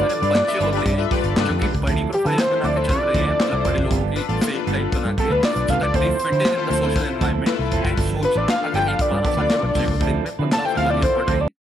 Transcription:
Already playing: F4 A4 B4 D5
0.09 muted clean electric guitar stroke, closed hi-hat
0.22 G2 G3 D4 F4 B4, closed hi-hat
0.34 D4 G4 B4 D5, muted clean electric guitar stroke, snare, clap
0.47 F4 A4 B4 E5, muted clean electric guitar stroke
0.60 G1 G3 D4 F4 B4, closed hi-hat
0.72 G3 D4 F4 G4 B4 D5, closed hi-hat
0.85 G2, muted clean electric guitar stroke, kick, closed hi-hat
0.98 F4 A4 B4 E5, muted clean electric guitar stroke
1.11 G3 D4 F4 G4 A4 B4 D5, kick, closed hi-hat
1.23 G1 G3 D4 F4 D5, closed hi-hat
1.36 G2 D4 G4 B4 D5, snare, clap
1.49 F2, muted clean electric guitar stroke
1.62 G3 D4 F4 B4, kick, open hi-hat
1.74 C#2, muted clean electric guitar stroke, kick, closed hi-hat
1.87 D2 F3 C4 E4 A4, kick, closed hi-hat
2.13 G4, muted clean electric guitar stroke, closed hi-hat
2.25 D3 F3 C4 E4 A4 B4, closed hi-hat
2.38 C5, snare, clap, closed hi-hat
2.50 E4 F4 A4 C5, muted clean electric guitar stroke
2.63 D2 F3 C4 E4 A4 D5, closed hi-hat
2.76 F3 C4 E4 F4 A4 B4 C5
2.89 D5, muted clean electric guitar stroke, kick, closed hi-hat
3.02 muted clean electric guitar stroke
3.14 D2 F3 C4 E4 A4, kick, closed hi-hat
3.27 F3 C4 E4 A4
3.39 E4 F4 A4 C5, snare, clap, closed hi-hat
3.52 C2, muted clean electric guitar stroke
3.65 F1 F3 C4 E4 A4, kick, closed hi-hat
3.78 F#1, muted clean electric guitar stroke, kick
3.90 G1 G3 B3 F4 A4, kick, closed hi-hat
4.16 D4 F4 A4 B4, muted clean electric guitar stroke, closed hi-hat
4.28 A1 G3 B3 D4 F4 A4 D5, closed hi-hat
4.42 snare, clap, closed hi-hat
4.54 D4 F4 A4 B4, muted clean electric guitar stroke
4.67 G1 G3 B3 F4 A4, closed hi-hat
4.79 G3 B3 F4 A4
4.92 muted clean electric guitar stroke, muted fingered electric bass stroke, kick, closed hi-hat
5.05 G2, muted clean electric guitar stroke
5.17 G3 B3 F4 A4, kick, closed hi-hat
5.30 D2 G3 B3 D4 F4 A4 B4
5.43 D5, muted clean electric guitar stroke, snare, clap, closed hi-hat
5.56 B1, muted clean electric guitar stroke, closed hi-hat
5.68 C2 G3 B3 F4 A4 F5, kick, closed hi-hat
5.81 C#2 D5, muted clean electric guitar stroke
5.94 D2 F3 C4 E4 A4 C5, kick, closed hi-hat
6.19 muted clean electric guitar stroke, closed hi-hat
6.32 D3 F3 C4 E4 B4, closed hi-hat
6.45 snare, clap, closed hi-hat
6.57 E4 F4 A4 C5, muted clean electric guitar stroke
6.70 D2 F3 C4 E4 A4, closed hi-hat
6.82 F3 C4 E4 F4 A4 C5
6.96 kick, closed hi-hat
7.08 muted clean electric guitar stroke
7.21 D2 F3 C4 E4 A4, kick, closed hi-hat
7.33 F3 C4 E4 A4
7.46 E4 F4 A4 B4, snare, clap, closed hi-hat
7.59 C2, muted clean electric guitar stroke
7.72 F1 F3 C4 E4 A4, kick, closed hi-hat
7.84 F#1, muted clean electric guitar stroke, kick
7.97 G1 F3 B3 D4 A4, kick, closed hi-hat
8.23 D4 F4 A4 B4, muted clean electric guitar stroke, closed hi-hat
8.35 A1 F3 B3 D4 F4 A4 B4 D5
8.48 F5, snare, clap, closed hi-hat
8.61 D4 F4 A4 B4, muted clean electric guitar stroke
8.73 G1 F3 B3 D4 A4 G5, closed hi-hat
8.86 F3 B3 D4 A4 F5
8.99 D5, muted fingered electric bass stroke, kick, closed hi-hat
9.12 G2, muted clean electric guitar stroke
9.24 F3 B3 D4 A4, kick, closed hi-hat
9.37 D2 F3 B3 D4 F4 A4 B4 D5
9.50 snare, clap, closed hi-hat
9.62 B1, muted clean electric guitar stroke
9.75 C2 F3 B3 D4 A4, kick, open hi-hat
9.88 C#2, muted clean electric guitar stroke, kick
10.01 D2 F3 C4 E4 A4, kick, closed hi-hat
10.26 muted clean electric guitar stroke, closed hi-hat
10.39 D3 F3 C4 E4 B4
10.52 A5, muted clean electric guitar stroke, snare, clap, closed hi-hat
10.64 E4 F4 A4 C5 G5, muted clean electric guitar stroke
10.77 D2 F3 C4 E4 A4 F5, closed hi-hat
10.89 F3 C4 E4 F4 A4 D5
11.02 C5, kick, closed hi-hat
11.15 muted clean electric guitar stroke
11.28 D2 F3 C4 E4 A4, kick, closed hi-hat
11.40 F3 C4 E4 A4 D5

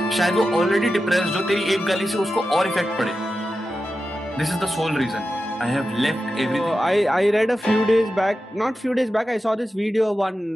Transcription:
Already playing: A2 F4 D5 A5
0.25 C6
0.41 B5
0.55 C6
0.87 D6
1.17 G#2 E4 D5 E6
1.49 F6
1.79 E4 D5 D6
1.95 F6
2.12 E6
2.27 C6
2.42 A2 E4 C5 D6
2.73 C6
2.90 A5
3.04 B4 B5
3.52 A5
3.66 D2 D4 A4 G5
3.84 E5
3.99 F5
4.16 D5
4.32 E2 D4 G#4 E5
4.82 G#5
4.98 A2 C4 E4 G#5
5.64 C4 E4 A5
7.63 A2 C4 E4 A5

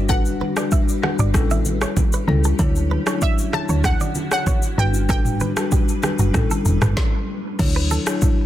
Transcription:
Already playing: G1 G3 D4 F#4 B4
0.09 G3 D4 F#4 A4 B4 F#5, kick, low conga, shaker
0.25 shaker
0.41 B4, high conga
0.56 G3 D4 F#4 B4 D5, cross-stick, shaker
0.71 E5, kick, shaker
0.89 shaker
1.02 G3 D4 F#4 B4 F#5, cross-stick, high conga
1.19 G1 D5, shaker
1.34 A1 G3 A3 C#4 E4 G4 A4, kick, cross-stick, low conga, shaker
1.51 E5, high conga, shaker
1.65 high conga, shaker
1.81 C#5, cross-stick, shaker
1.97 kick, high conga, low conga, shaker
2.13 B4, shaker
2.27 C#2 G3 C#4 E4 A4, high conga
2.44 A4, shaker
2.59 D2 D3 F#3 D4 E4 F#4 A4 C#5, kick, low conga, shaker
2.76 shaker
2.91 B4, high conga
3.06 F#3 D4 E4 C#5, cross-stick, shaker
3.22 D5 E5, kick, shaker
3.38 shaker
3.53 F#3 D4 E4 C#5 E5 A5, cross-stick, high conga
3.69 D2 C#5, shaker
3.84 F#5, kick, cross-stick, low conga, shaker
4.00 D5, high conga, shaker
4.15 high conga, shaker
4.31 C#5 F#5, cross-stick, shaker
4.46 C#5, kick, high conga, low conga, shaker
4.62 shaker
4.78 G1 F#3 G3 D4 F#4 B4 G5, high conga
4.94 shaker
5.09 G3 D4 F#4 A4 B4 G5, kick, low conga, shaker
5.25 mid tom, shaker
5.40 B4, high conga, shaker
5.56 G3 D4 F#4 A4 B4, cross-stick, shaker
5.72 G4, kick, low conga, shaker
5.89 shaker
6.03 G3 D4 F#4 G4 B4, cross-stick, high conga, shaker
6.19 F#1 F#4, shaker
6.34 A1 G3 C#4 E4 A4, kick, cross-stick, low conga, shaker
6.51 A4, high conga, shaker
6.65 E1, high conga, shaker
6.82 G1 B4, cross-stick, mid tom, shaker
6.97 kick, snare
7.59 D2 C#3 D3 F#3 D4 E4 F#4 C#5, kick, crash, low conga, shaker
7.76 B4
7.91 A4, high conga, shaker
8.06 F#3 D4 E4 C#5, cross-stick, shaker
8.22 kick, low conga, shaker

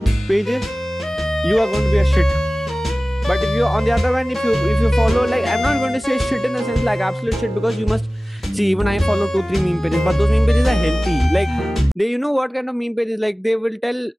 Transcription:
0.06 G#2, brush sweep, kick, snare, crash
0.46 B4
0.61 F2, snare, hi-hat pedal
0.66 C5
1.00 D#5, snare
1.18 D#2, brush sweep, snare
1.56 C5, muted upright bass stroke
1.73 C#2, snare, hi-hat pedal
2.11 C#5, snare
2.29 D#2, brush sweep, snare
2.67 A#4, snare
2.84 C2, snare, hi-hat pedal
2.89 B4
3.22 D5, snare
3.41 D2, brush sweep, snare
3.79 C5
3.96 E2, snare, hi-hat pedal
4.34 C#5, snare
4.51 C#2, brush sweep, snare
4.92 B4
5.07 F2 F3 A#3 D#4 G4, snare, hi-hat pedal
5.11 C#5
5.27 snare
5.45 F5, snare
5.64 G#2, brush sweep, snare
6.02 C#5, muted upright bass stroke
6.19 B2, snare, hi-hat pedal
6.57 A#3 D#4 G#4 C5, snare
6.75 C3, brush sweep, snare
7.31 A#2 A#3 D#4 G#4 C5, snare, hi-hat pedal
7.70 snare
7.87 A2, brush sweep, snare
8.43 G2, snare, hi-hat pedal
8.80 F3 A#3 D#4 G#4, kick
8.98 F2 C#5, brush sweep, snare
9.38 F4
9.54 D#2, snare, hi-hat pedal
9.58 G#4
9.91 F3 A#3 D#4 G#4 C5, snare
10.10 C#2 C#5, brush sweep, snare
10.48 D5
10.64 A#1 F3 A#3 D#4 G#4 D#5, snare, hi-hat pedal
11.02 G5, snare
11.20 D#2, brush sweep, snare
11.58 F3 A#3 D#4 G4
11.75 C#2, snare, hi-hat pedal

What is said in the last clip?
pages, you are going to be a shit. But if you on the other hand, if you if you follow like I'm not going to say shit in the sense like absolute shit because you must see even I follow two three meme pages, but those meme pages are healthy. Like Hmm. they you know what kind of meme pages like they will tell